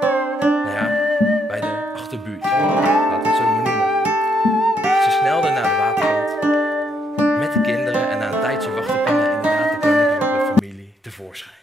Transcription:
Already playing: D4
0.00 C4 C5
0.38 D4 D5
0.81 taiko high
1.21 taiko high
1.62 D#4
2.43 G4 G5
2.52 C3
2.57 D3 D#3
2.63 G3
2.69 A3 C4
2.76 D4 D#4
2.82 G4 A4 A5, taiko rim
3.24 A4 A5
3.65 G4 G5
4.05 A4 A5
4.45 taiko high
4.77 A4
4.83 G4 G5
5.43 A4
5.63 G4 G5
5.97 G4 D#5
6.02 D#4, taiko rim
6.33 D#5
6.38 D5
6.42 D4
7.14 D5, taiko high
7.18 D4
7.56 taiko high
7.94 C4
8.30 A3 A4
8.67 G3
8.86 C4 C5
9.06 D4 D#5, taiko rim
9.11 D5
9.43 D#4 D#5
9.80 D4 D5
10.12 D5
10.18 C4 C5
10.56 D5

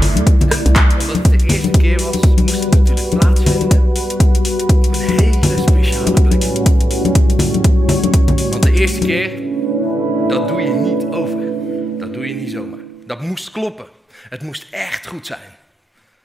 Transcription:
Already playing: G1 A3 E4 D5
0.02 open hi-hat, low conga
0.16 E2, closed hi-hat, high conga
0.27 kick, closed hi-hat
0.41 closed hi-hat, low conga
0.51 cross-stick, open hi-hat
0.66 C2, closed hi-hat
0.76 kick, clap, closed hi-hat
0.90 closed hi-hat
1.00 G3 F#4 B4, open hi-hat
1.15 closed hi-hat, high conga
1.25 kick, closed hi-hat
1.40 closed hi-hat
1.49 open hi-hat, low conga
1.64 closed hi-hat, high conga
1.74 kick, closed hi-hat
1.99 open hi-hat
2.13 closed hi-hat, high conga
2.23 kick, closed hi-hat
2.38 closed hi-hat, high conga
2.48 open hi-hat
2.62 closed hi-hat
2.73 kick, closed hi-hat
2.87 closed hi-hat
2.97 open hi-hat
3.12 closed hi-hat, high conga
3.22 kick, closed hi-hat
3.36 closed hi-hat
3.46 open hi-hat, low conga
3.61 closed hi-hat, high conga
3.71 kick, closed hi-hat
3.96 open hi-hat
4.10 closed hi-hat
4.20 kick, closed hi-hat
4.35 closed hi-hat
4.45 open hi-hat
4.59 closed hi-hat
4.69 kick, closed hi-hat
4.84 closed hi-hat
4.94 open hi-hat
5.08 closed hi-hat, high conga
5.19 A2 G3 C#4, kick, closed hi-hat
5.33 closed hi-hat
5.43 open hi-hat, low conga
5.57 closed hi-hat, high conga
5.68 kick, closed hi-hat
5.92 open hi-hat
6.07 closed hi-hat, high conga
6.17 kick, closed hi-hat
6.31 closed hi-hat, high conga
6.41 open hi-hat
6.56 closed hi-hat
6.66 kick, closed hi-hat
6.81 closed hi-hat
6.91 open hi-hat
7.05 closed hi-hat, high conga
7.15 C#5, kick, closed hi-hat
7.30 closed hi-hat
7.39 open hi-hat, low conga
7.54 closed hi-hat, high conga
7.64 kick, closed hi-hat
7.89 open hi-hat, low conga
8.04 closed hi-hat, high conga
8.14 kick, closed hi-hat
8.28 closed hi-hat, low conga
8.38 open hi-hat
8.53 closed hi-hat
8.63 kick, closed hi-hat
8.77 closed hi-hat
8.87 open hi-hat
9.02 closed hi-hat, high conga
9.12 A3 C#4 D4 E4 B4

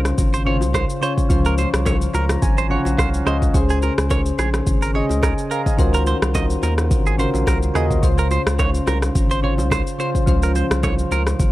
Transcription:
Already playing: C2 C#3 C#4 F4 C5
0.05 cross-stick, high bongo, shaker
0.18 G#1, kick, low conga, shaker
0.34 C5, shaker
0.45 C#3 C#4 F4 C5 C#5, low conga
0.61 C2, low bongo, shaker
0.74 C5, kick, cross-stick, high bongo, shaker
0.90 shaker
1.01 C#3 C#4 F4 C5 C#5, shaker
1.18 kick, shaker
1.29 C#2 F3 C#4 F4 C5, kick, low conga, shaker
1.45 A#4, shaker
1.58 C5, low bongo, shaker
1.74 C2, cross-stick, shaker
1.86 C#5, kick, high bongo, shaker
2.01 shaker
2.14 C#2 A#4 A#5, low bongo, shaker
2.29 cross-stick, high bongo, shaker
2.42 G#1 G#5, kick, low conga, shaker
2.58 C5, shaker
2.69 C#3 C#4 F4 C#5 F#5, low conga
2.85 A#1, low bongo, shaker
2.98 C2 C5 F5, kick, cross-stick, high bongo, shaker
3.14 shaker
3.25 C#2 C#3 C#4 F4 C5 D#5, cross-stick, shaker
3.42 kick, shaker
3.53 C#2 C#3 C#4 G#4 C5, kick, low conga, shaker
3.70 G#4, shaker
3.82 A#4, low bongo, shaker
3.98 C#2, cross-stick, shaker
4.10 C#5, kick, high bongo, shaker
4.26 shaker
4.39 A#1 G#4, cross-stick, low bongo, shaker
4.54 cross-stick, high bongo, shaker
4.67 G#1, kick, low conga, shaker
4.82 A#4, shaker
4.93 C#3 C#4 G#4 C#5 D#5, low conga
5.09 C#2, low bongo, shaker
5.23 A#4 D#5 G#5, kick, cross-stick, high bongo, shaker
5.38 shaker
5.51 A#4 F5 A#5, shaker
5.66 D#5 G#5, kick, shaker
5.77 C#2 D#3 C#4 F4 F#4 A#4 C5, kick, low conga, shaker
5.94 A#4, shaker
6.07 C5, low bongo, shaker
6.22 C2, cross-stick, shaker
6.35 D#5, kick, high bongo, shaker
6.50 shaker
6.63 D#2 A#4, low bongo, shaker
6.78 cross-stick, high bongo, shaker
6.91 G#1, kick, low conga, shaker
7.06 G#4, shaker
7.18 C#3 C#4 F4 F#4 A#4 C5, low conga, shaker
7.34 A#1, low bongo, shaker
7.47 C2 A#4, kick, cross-stick, high bongo, shaker
7.63 shaker
7.74 D#2 C#3 C#4 F4 F#4 G#4 A#4 D#5, cross-stick, shaker
7.91 kick, shaker
8.02 C#2 C#3 C#4 F4 C5, kick, low conga, shaker
8.18 A#4, shaker
8.31 C5, low bongo, shaker
8.47 C#2, cross-stick, shaker
8.59 C#5, kick, high bongo, shaker
8.74 shaker
8.87 C2 A#4, cross-stick, low bongo, shaker
9.02 cross-stick, high bongo, shaker
9.15 G#1, kick, low conga, shaker
9.31 C5, shaker
9.42 C#3 C#4 F4 C5 C#5, low conga
9.58 C2, low bongo, shaker
9.71 C5, kick, cross-stick, high bongo, shaker
9.87 shaker
9.98 C#3 C#4 F4 C5, shaker
10.15 kick, shaker
10.26 C#2 F3 C#4 F4 C5, kick, low conga, shaker
10.43 A#4, shaker
10.55 C5, low bongo, shaker
10.71 C2, cross-stick, shaker
10.83 C#5, kick, high bongo, shaker
10.99 shaker
11.11 C#2 A#4, low bongo, shaker
11.27 cross-stick, high bongo, shaker
11.40 G#1, kick, low conga, shaker

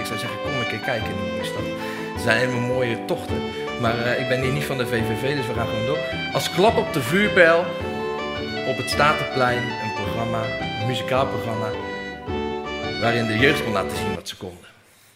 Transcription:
Already playing: G3 B3 D4 G4 D6
0.09 D5
0.25 G3 B3 D4 G4 C5 C6, bodhran
0.44 G3 B3 D4 G4 D5 D6, bodhran
0.66 F#5
0.81 G3 B3 D4 G4 G5 G6, bodhran
1.00 A2 E3 A3 C4 E4 C5 C6, bodhran
1.39 E3 A3 C4 E4 B4 B5, bodhran
1.57 A2 E3 A3 C4 E4 C5 C6, bodhran
1.79 A4
1.96 E3 A3 C4 E4 A4 A5, bodhran
2.08 C6
2.15 G3 B3 D4 G4 B4 B5, bodhran
2.53 G3 B3 D4 G4, bodhran
2.71 G3 B3 D4 G4, bodhran
3.09 G3 B3 D4 G4
3.27 D2 A2 D3 A3 D4 F#4 A4, bodhran
3.42 A4
3.48 D3 A3 D4 F#4
3.55 A4
3.67 D2 D3 A3 D4 F#4 D5
3.85 A1 D2 A2 D3 A3 D4 F#4 F#5, bodhran
3.95 bodhran
4.01 E5 F#5
4.05 D3 A3 D4 F#4 E5
4.23 D3 A3 D4 F#4 E5
4.37 D2 E5
4.41 D2 A2 D3 A3 D4 F#4 D5, bodhran
4.56 C5
4.61 D3 A3 D4 F#4 B4
4.74 B4
4.79 D2 D3 A3 D4 F#4
4.86 B4
4.97 A1 D2 A2 D3 A3 D4 F#4 A4, bodhran
5.09 bodhran
5.18 D3 A3 D4 F#4
5.36 D3 A3 D4 F#4 A4
5.54 C2 C3 E3 G3 C4 G4 C5, bodhran
5.74 E3 G3 C4 G4
5.92 C2 E3 G3 C4 G4 E5
6.11 G2 C3 E3 G3 C4 G4 G5, bodhran
6.22 bodhran
6.31 E3 G3 C4 G4 F#5
6.49 E3 G3 C4 G4
6.67 C2 C3 E3 G3 C4 G4 E5, bodhran
6.80 E5
6.86 E3 G3 C4 D5
6.91 G4
7.05 C2 E3 G3 C4 G4, bodhran
7.23 G2 C3 E3 G3 C4 G4 C5, bodhran
7.34 bodhran
7.44 E3 G3 C4 G4 C5
7.61 E3 G3 C4 G4 C5, bodhran
7.80 D2 A2 D3 A3 D4 F#4 A4 A5, bodhran
7.99 D3 A3 D4 F#4 C6
8.18 D2 D3 A3 D4 F#4 D5
8.34 A1 D2 A2 D3 A3 D4 F#4 F#5 F#6, bodhran
8.46 bodhran
8.56 D3 A3 D4 F#4 E5 E6
8.74 D3 A3 D4 F#4
8.92 D2 A2 D3 A3 D4 F#4 D5 D6, bodhran
9.12 D3 A3 D4 F#4 E5
9.30 D3 A3 D4 F#4 F#5 F#6
9.47 A1 D2 A2 D3 A3 D4 F#4 B5 B6, bodhran
9.58 bodhran
9.62 B6
9.67 D3 A3 D4 F#4 A5 A6
9.85 D3 A3 D4 F#4
9.96 D5
10.04 C2 C3 E3 G3 C4 G4 C5 C6, bodhran
10.23 E3 G3
10.41 C2 E3 G3 C4 G4 E5 E6
10.59 G2 C3 E3 G3 C4 G4 G5 G6, bodhran
10.71 bodhran
10.79 E3 G3 C4 G4 C5 C6
10.98 E3 G3 C4 G4
11.15 G1 G3 B3 D4 G4 B4 B5, bodhran
11.35 G3 B3 D4 G4
11.44 C5 B5
11.48 B4
11.53 G1 G3 B3 D4 G4, bodhran
11.71 D2 G3 B3 D4 G4 A4 C6, bodhran
11.78 B4 B5
11.82 bodhran
11.89 G3 B3 B4
11.93 D4 G4 B4
12.10 G3 B3 D4 G4
12.21 B5
12.26 D2 A2 D3 A3 D4 F#4 A4 A5, bodhran
12.47 D3 A3 D4 F#4
12.64 D2 D3 A3 D4 F#4 D5 D6
12.82 A1 D2 A2 D3 A3 D4 F#4 F#5 F#6, bodhran
12.93 bodhran
13.02 D3 A3 D4 F#4 E5 E6
13.19 D3 A3 D4 F#4 E5
13.38 D2 A2 D3 A3 D4 F#4 D5 D6, bodhran
13.52 C6
13.58 D3 A3 D4 F#4 B4 B5
13.76 D2 D3 A3 D4 F#4 B4
13.93 A1 D2 A2 D3 A3 D4 F#4 A4 A5, bodhran
14.05 bodhran

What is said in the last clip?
Ik zou zeggen, kom een keer kijken in de mooie stad. Het zijn helemaal mooie tochten. Maar uh, ik ben hier niet van de VVV, dus we gaan gewoon door. Als klap op de vuurpijl op het Statenplein een programma, een muzikaal programma, waarin de jeugd kon laten zien wat ze konden.